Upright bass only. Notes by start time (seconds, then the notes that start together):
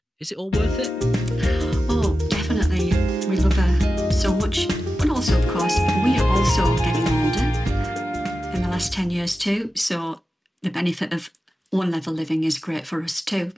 0.54 D#2
1.01 A#1
1.43 D#2
1.90 D#2
2.33 D#2
2.62 D#2
2.91 F2
3.38 C2
3.81 F2
4.27 F2
4.70 F2
4.99 F2
5.29 A#1
5.76 F2
6.18 A#1
6.64 A#1
7.07 A#1
7.37 A#1
7.67 G1
8.14 D2
8.56 G1
9.03 G1
9.46 F1
9.75 G1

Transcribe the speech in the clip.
Is it all worth it?" Oh, definitely. we love her so much. But also, of course, we are also getting older in the last 10 years too. So the benefit of one level living is great for us too.